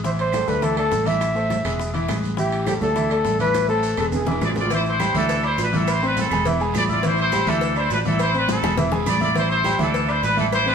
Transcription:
Already playing: A1
0.04 E3 E4 C5 E5, high bongo, high conga, maracas
0.19 C5, high conga, high timbale, maracas
0.32 G3 G4 A4, high bongo, high conga, high timbale, short guiro, claves, maracas
0.48 D2 A3 A4 B4 D5, high conga, short guiro, maracas
0.62 E3 E4 A4 E5, high bongo, high conga, high timbale, long guiro, maracas
0.77 A3 A4 D5, high conga, high timbale, claves, maracas
0.91 A1, high bongo, low bongo, high conga, short guiro, maracas
1.06 E3 E4 E5, high conga, high timbale, short guiro, maracas
1.21 high bongo, high conga, high timbale, claves, maracas
1.35 A3 A4 C5, high bongo, high conga, maracas
1.50 high bongo, high conga, high timbale, short guiro, maracas
1.64 E1 G#3 G#4 B4, high bongo, high conga, low conga, high timbale, short guiro, claves, maracas
1.79 high bongo, high conga, long guiro, maracas
1.94 E3 E4 E5, high bongo, high conga, high timbale, maracas
2.08 A1 G#3 G#4 B4, high bongo, low bongo, high conga, high timbale, short guiro, claves, maracas
2.23 high conga, short guiro, maracas
2.37 E3 E4 G4 E5, high bongo, high conga, long guiro, maracas
2.52 high conga, high timbale, maracas
2.67 G3 G4 A4, high bongo, high conga, high timbale, short guiro, claves, maracas
2.81 D2 A3 A4 D5, high conga, short guiro, maracas
2.96 E3 E4 E5, high bongo, high conga, high timbale, maracas
3.10 A3 A4 D5, high conga, high timbale, claves, maracas
3.25 A1, high bongo, low bongo, high conga, short guiro, maracas
3.39 E3 E4 B4 E5, high conga, high timbale, short guiro, maracas
3.54 high bongo, high conga, high timbale, long guiro, claves, maracas
3.68 A3 A4 C5, maracas
3.83 high timbale, short guiro, maracas
3.97 E1 G#3 G#4 A4 B4, low bongo, low conga, high timbale, short guiro, claves, maracas
4.12 G#4, low conga, high timbale, long guiro, maracas
4.26 E3 E4 E5, low bongo, low conga, maracas
4.32 high timbale
4.41 A1 G#3 G#4 B4 D5, low bongo, low timbale, short guiro, claves, maracas
4.51 low timbale
4.56 F4 D5, low bongo, low conga, short guiro, maracas
4.61 low timbale
4.70 E3 E4 C5 E5, cowbell, high conga, maracas
4.86 E4 C5, high conga, maracas
5.00 G3 G4 G5, cowbell, high conga, low timbale, low agogo, short guiro, claves, maracas
5.14 D2 E3 D4 E4 A4 E5, high conga, low agogo, short guiro, maracas
5.29 cowbell, high conga, maracas
5.43 D4 E4 C5 D5 D6, high conga, low agogo, claves, maracas
5.58 A1 D4, cowbell, high conga, low timbale, low agogo, short guiro, maracas
5.62 B4
5.73 E3 C4 E4 A4 E5, high conga, short guiro, maracas
5.87 E4 C5, cowbell, low agogo, long guiro, claves, maracas
6.02 C4 D4 B4 C5 C6, high conga, maracas
6.17 C4 A4, cowbell, high conga, low timbale, low agogo, short guiro, maracas
6.31 E1 G#3 G#4 G#5, cowbell, low conga, low agogo, short guiro, claves, maracas
6.45 E3 E4 E5, cowbell, high conga, low conga, long guiro, maracas
6.60 G#3 G#4 G#5, high conga, low agogo, maracas
6.74 A1 G#4 D5, cowbell, high conga, low timbale, low agogo, short guiro, claves, maracas
6.89 E4 F4 D5 E5 E6, high conga, short guiro, maracas
7.03 E3 E4 C5 E5, cowbell, high conga, long guiro, maracas
7.18 E4 C5, high conga, maracas
7.32 G3 G4 G5, cowbell, high conga, low timbale, low agogo, short guiro, claves, maracas
7.46 D2 E3 D4 E4 A4 E5, high conga, low agogo, short guiro, maracas
7.61 cowbell, high conga, maracas
7.76 D4 E4 C5 D5 D6, high conga, low agogo, claves, maracas
7.90 A1 D4 B4, cowbell, high conga, low timbale, low agogo, short guiro, maracas
8.05 E3 C4 E4 A4 E5, high conga, short guiro, maracas
8.19 E4 C5, cowbell, high conga, low agogo, claves, maracas
8.34 C4 D4 B4 C5 C6, high conga, maracas
8.48 C4 A4, cowbell, high bongo, high conga, low timbale, low agogo, short guiro, maracas
8.63 E1 G#3 G#4 G#5, cowbell, high bongo, low conga, low agogo, short guiro, claves, maracas
8.77 E3 E4 E5, cowbell, low bongo, high conga, low conga, long guiro, maracas
8.92 G#3 G#4 G#5, low bongo, high conga, low agogo, maracas
9.06 A1 G#4 D5, cowbell, low bongo, high conga, low timbale, low agogo, short guiro, claves, maracas
9.21 E4 F4 D5 E5 E6, low bongo, high conga, short guiro, maracas
9.35 E3 E4 C5 E5, cowbell, high conga, maracas
9.50 E4 C5, high conga, maracas
9.64 G3 G4 G5, cowbell, high conga, low timbale, low agogo, short guiro, claves, maracas
9.79 D2 E3 D4 E4 A4 E5, high conga, low agogo, short guiro, maracas
9.94 cowbell, high conga, long guiro, maracas
10.08 D4 E4 C5 D5 D6, high conga, low agogo, claves, maracas
10.23 A1 D4 B4, cowbell, low timbale, low agogo, short guiro, maracas
10.37 E3 C4 E4 A4 E5, high conga, short guiro, maracas
10.52 E4 C5, cowbell, high conga, low agogo, claves, maracas
10.66 C4 D4 B4 C5 C6, high conga, maracas

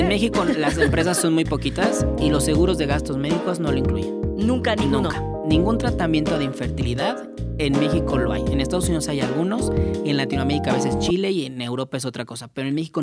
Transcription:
Already playing: A#1 A#3 C#4 D#4 G#4 C5
0.33 G#4 C#5 D#5, snare, clap, closed hi-hat
0.70 D#2, closed hi-hat
0.88 A#2, kick
1.06 G#4 C#5 D#5, closed hi-hat
1.45 A#1, closed hi-hat
1.79 A#3 C#4 D#4 G#4 C#5 D#5, closed hi-hat
1.83 C5, snare, clap
2.00 C2, kick
2.16 C2 A#3 C4 D#4 G4, closed hi-hat
2.22 C5
2.55 kick, closed hi-hat
2.91 kick, closed hi-hat
3.30 G4 A#4 D#5, snare, clap, closed hi-hat
3.64 F1 G#3 D#4 F4 G4, closed hi-hat
3.69 A#4
3.85 F2, kick
4.02 closed hi-hat
4.23 kick
4.41 F2, closed hi-hat
4.78 F1 A#5, snare, clap, closed hi-hat
5.13 G1 A#4 G5, closed hi-hat
5.34 G4 D#5
5.50 A#1 A#3 C#4 D#4, kick, closed hi-hat
5.54 G#4 C5
5.87 kick, closed hi-hat
6.26 G#4 C#5 D#5, snare, clap, closed hi-hat
6.63 D#2, closed hi-hat
6.81 A#2, kick
6.98 G#4 C#5 D#5, closed hi-hat
7.38 A#1, closed hi-hat
7.71 A#3 C#4 D#4 G#4, clap, closed hi-hat
7.75 C5 C#5 D#5, snare
7.93 C2, kick
8.08 A#3 C4 D#4 G4, closed hi-hat
8.13 C2 C5
8.46 kick, closed hi-hat
8.83 kick, closed hi-hat
9.21 G4 A#4 D#5, snare, clap, closed hi-hat
9.56 G#3 D#4 F4 G4, closed hi-hat
9.61 F1 A4
9.67 A#4
9.77 F2, kick
9.94 closed hi-hat
10.32 F2 F5, closed hi-hat
10.53 G5
10.68 G3 G#3 D#4 F4 G#5, snare, clap, closed hi-hat
10.73 A#4
10.91 F1
11.06 G#3 D#4, closed hi-hat

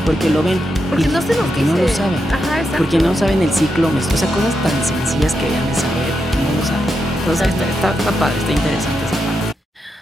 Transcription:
Already playing: F#1 F#2 C#3 E3 F#3 A3 C#4 F#4 G#4
0.07 kick, tambourine
0.21 F#1 C#4, snare, open hi-hat, tambourine
0.48 F#1 F#3 A3 C#4 F#4, open hi-hat, tambourine
0.63 tambourine
0.75 F#1 G#4, kick, open hi-hat, tambourine
1.02 F#3 A3 C#4, kick, open hi-hat
1.06 F#2 C#3
1.31 E1 F#2 C#3 E3 F#3 A3 C#4, snare, open hi-hat, tambourine
1.36 F#4
1.47 tambourine
1.60 F#2 A3, open hi-hat, tambourine
1.74 snare, tambourine
1.87 F#1 F#2 C#3 E3 F#3 A3 C#4, kick, open hi-hat, tambourine
1.91 F#4
2.03 tambourine
2.16 F#1 E3, open hi-hat, tambourine
2.30 kick, tambourine
2.43 C#2 C#4, snare, open hi-hat, tambourine
2.60 tambourine
2.72 F#1 F#3 A3 C#4 F#4, open hi-hat, tambourine
2.87 tambourine
2.99 F#1 G#4, kick, open hi-hat, tambourine
3.16 tambourine
3.26 F#1 F#2 C#3 F#3 A3 C#4, kick, open hi-hat, tambourine
3.54 F#1 F#2 C#3 E3 F#3 A3 F#4, snare, open hi-hat, tambourine
3.58 C#4
3.70 tambourine
3.82 A3, open hi-hat, tambourine
3.98 snare, tambourine
4.10 E1 E3 G#3 B3, kick, crash, tambourine
4.14 E4
4.38 C#2 E3 G#3 B3 E4, open hi-hat, tambourine
4.66 E1 E3 G#3 B3 E4, snare, open hi-hat, tambourine
4.93 E1 E3 G#3 B3 E4 G#4, muted overdriven electric guitar stroke, open hi-hat
5.07 G#3 B3 E4, muted overdriven electric guitar stroke
5.22 E1 E4, kick, open hi-hat
5.36 G#3 B3 E4
5.49 E3 G#3 B3 E4 G#4, open hi-hat, tambourine
5.63 muted overdriven electric guitar stroke
5.75 E1 E3 G#3 B3, snare, open hi-hat, tambourine
5.80 E4
5.92 G#3 B3 E4
6.04 E3 G#3 B3 E4, open hi-hat, tambourine
6.08 E4
6.20 G#3 B3 E4
6.32 E1 E3 G#3 B3, kick, open hi-hat, tambourine
6.36 E4
6.61 C#2 E3 G#3 B3 E4, open hi-hat, tambourine
6.88 E1 E3 G#3 B3 E4, snare, open hi-hat, tambourine
7.16 E1 E3 G#3 B3 E4 G#4, muted overdriven electric guitar stroke, open hi-hat
7.30 G#3 B3 E4, muted overdriven electric guitar stroke, snare
7.44 E1 E4, kick, open hi-hat
7.57 G#3 B3 E4
7.71 E3 G#3 B3 E4 G#4, open hi-hat, tambourine
7.86 muted overdriven electric guitar stroke
7.99 G#1 E3 G#3 B3 E4, snare, open hi-hat, tambourine
8.13 G#3 B3 E4
8.27 E3 G#3 B3 E4, open hi-hat, tambourine
8.43 G#3 B3 E4
8.55 A1 A2 E3 A3 C#4 E4, kick, tambourine, crash
8.84 F#1 E3 A3 C#4, open hi-hat, tambourine
8.88 E4
9.11 A1 A2 E3 A3 C#4 E4, snare, open hi-hat, tambourine
9.40 A1 E3 A3 C#4 E4 A4, muted overdriven electric guitar stroke, open hi-hat

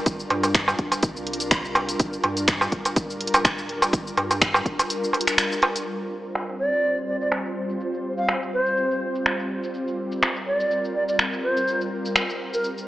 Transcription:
Already playing: G3 D4 F4 A#4
0.06 G1, kick, closed hi-hat, shaker
0.20 shaker
0.30 G2, closed hi-hat, darbuka ka
0.43 closed hi-hat, darbuka tek, shaker
0.55 finger snap, kick, closed hi-hat, shaker
0.68 darbuka ka, shaker
0.79 D1, kick, closed hi-hat
0.92 closed hi-hat, darbuka ka, shaker
1.03 C2, kick, closed hi-hat, shaker
1.17 shaker
1.27 closed hi-hat
1.33 closed hi-hat
1.40 closed hi-hat, shaker
1.51 finger snap, kick, closed hi-hat, shaker
1.65 shaker
1.75 closed hi-hat, darbuka tek
1.89 closed hi-hat, shaker
2.00 G1, kick, closed hi-hat, shaker
2.13 shaker
2.24 G2, closed hi-hat, darbuka ka
2.37 closed hi-hat, shaker
2.48 finger snap, kick, closed hi-hat, shaker
2.61 darbuka ka, shaker
2.72 D1, kick, closed hi-hat
2.85 closed hi-hat, darbuka ka, shaker
2.96 kick, closed hi-hat, shaker
3.10 shaker
3.21 closed hi-hat
3.27 closed hi-hat
3.34 D1, closed hi-hat, darbuka tek, shaker
3.45 finger snap, kick, closed hi-hat, darbuka tek, shaker
3.58 shaker
3.69 closed hi-hat
3.82 closed hi-hat, darbuka ka, shaker
3.93 G1, kick, closed hi-hat, shaker
4.07 shaker
4.17 G2, closed hi-hat, darbuka ka
4.31 closed hi-hat, darbuka tek, shaker
4.42 finger snap, kick, closed hi-hat, shaker
4.54 darbuka ka, shaker
4.66 D1, kick, closed hi-hat
4.79 closed hi-hat, darbuka ka, shaker
4.90 closed hi-hat, shaker
5.04 shaker
5.13 closed hi-hat, darbuka tek
5.21 closed hi-hat
5.27 finger snap, closed hi-hat, shaker
5.38 finger snap, closed hi-hat, shaker
5.52 shaker
5.62 closed hi-hat, darbuka tek
5.76 closed hi-hat, shaker
5.86 G3 C4 F4 C5, crash, shaker
6.25 shaker
6.35 finger snap, shaker
6.49 shaker
6.59 D5
6.73 shaker
6.84 shaker
6.97 shaker
7.08 D5
7.21 D5, shaker
7.32 finger snap, shaker
7.46 shaker
7.70 shaker
7.81 shaker
7.94 shaker
8.18 F5, shaker
8.29 finger snap, shaker
8.42 shaker
8.53 C5
8.66 shaker
8.77 shaker
8.91 shaker
9.15 shaker
9.26 finger snap, shaker
9.39 shaker
9.64 shaker
9.74 A#4, shaker
9.88 shaker
10.12 shaker
10.23 finger snap, shaker
10.36 shaker
10.47 D5
10.60 shaker
10.71 shaker
10.85 shaker
10.95 D5
11.08 D5, shaker
11.19 finger snap, shaker
11.33 shaker
11.43 C5
11.57 shaker
11.68 shaker
11.81 shaker
12.05 shaker
12.16 finger snap, shaker
12.29 shaker
12.53 A#4, shaker
12.64 shaker
12.78 shaker

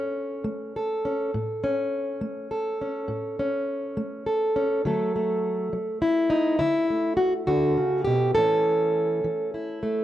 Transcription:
Already playing: A2 C#4 A4
0.44 A3
0.76 A4
1.05 C#4
1.34 A2
1.64 C#4
2.21 A3
2.51 A4
2.81 C#4
3.08 A2
3.39 C#4
3.97 A3
4.26 A4
4.56 C#4
4.85 D3 F#3 A3 A4
5.16 A3
5.73 F#3
6.02 E4
6.30 D#4
6.59 D3 E4
6.90 A3
7.17 F#4
7.47 D3 F#4
7.77 C#3
8.04 B2 G4
8.35 A2 E3 A3 C#4 A4
9.24 E3
9.54 E4
9.83 A3

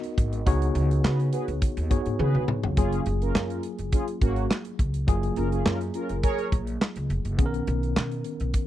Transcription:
Already playing: B3 D#4 F#4 A#4 D#5
0.04 closed hi-hat
0.18 G#1, kick, closed hi-hat
0.33 closed hi-hat
0.46 C#2 B3 D#4 F#4 G#4 C#5, kick, closed hi-hat
0.62 closed hi-hat
0.75 C#2, closed hi-hat
0.91 closed hi-hat
1.04 C#3 F#4 G#4 B4, snare, clap
1.20 closed hi-hat
1.33 F#4 G#4 B4, closed hi-hat
1.48 C#2, closed hi-hat
1.62 kick, closed hi-hat
1.77 D#2, closed hi-hat
1.90 F#2 B3 D#4 F#4 G#4 C#5, kick, closed hi-hat
2.06 G#2, closed hi-hat
2.19 C#3 F#4 G#4 B4, high tom
2.35 C#2, mid tom
2.48 mid tom
2.63 C#2, floor tom
2.76 F#1 F#3 A#3 C#4 F4 G#4, kick, closed hi-hat
2.93 closed hi-hat
3.06 F#1, closed hi-hat
3.22 C#4 F4 A#4, closed hi-hat
3.35 F#2, snare, clap
3.50 closed hi-hat
3.63 closed hi-hat
3.79 F#1, closed hi-hat
3.92 C#4 F4 G#4, kick, closed hi-hat
4.08 closed hi-hat
4.21 G#1 A#3 C#4 F#4, kick, closed hi-hat
4.36 closed hi-hat
4.51 snare, clap
4.65 closed hi-hat
4.79 C#2, kick, closed hi-hat
4.94 closed hi-hat
5.07 F#1 F#3 A#3 F4 G#4, kick, closed hi-hat
5.23 closed hi-hat
5.36 F#1 C#4 F4 A#4, closed hi-hat
5.52 C#4 F4 G#4, closed hi-hat
5.65 F#2 C#4 F4 A#4, snare, clap
5.81 closed hi-hat
5.94 C#4 F4 A#4, closed hi-hat
6.09 F#1, closed hi-hat
6.23 G#4 A#4 C#5, kick, closed hi-hat
6.39 closed hi-hat
6.52 A#1, kick, closed hi-hat
6.67 closed hi-hat
6.81 snare, clap
6.96 C#2, closed hi-hat
7.10 F1, closed hi-hat
7.25 F#1, closed hi-hat
7.38 B1 D#3 B3 C#4 G#4, kick, closed hi-hat
7.46 A#4
7.54 closed hi-hat
7.67 B1, closed hi-hat
7.83 closed hi-hat
7.96 B2, snare, clap
8.12 closed hi-hat
8.24 closed hi-hat
8.40 B1, closed hi-hat
8.54 kick, closed hi-hat

